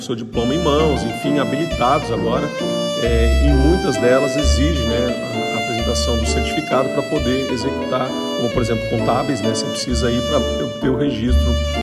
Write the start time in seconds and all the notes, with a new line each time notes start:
0.33 D2 D5
0.78 F3 A3 D4 F4 F5
0.96 G5
1.09 F5
1.23 F3 A3 D4 F4 E5
1.70 A#1 D5
2.03 A#4
2.16 F3 A#3 D4 F4
2.36 C5
2.59 F3 A#3 D4 F4 D5
3.04 C2 E5
3.48 G3 G5
3.52 C4 E4 G4
3.94 G3 C4 E4 E5
3.99 G4
4.39 D5
4.43 D2
4.75 D5
4.86 A3 D4 F4 A4
5.09 E5
5.33 A3 D4 F4 A4 F5
5.78 D2 D5
6.25 A3 D4 G4 A4 F5
6.66 A3 F5
6.71 D4 G4 A4 E5
7.16 E2 D5
7.49 B4
7.61 B3 D4 E4 G#4
7.81 C#5
8.06 B3 D4 E4 G#4 D5
8.51 A1 C#5
8.99 A3 C#4 E4 A4 E5
9.43 A3 C#4 E4 A4 D5
9.53 D5
9.62 D5
9.78 C#5
9.90 D2 D5
10.36 A3 D4 F4 A4
10.81 C2 A3 D4 F4 A4
11.06 D2
11.29 D2 D5
11.74 A3 D4 F4 A4 F5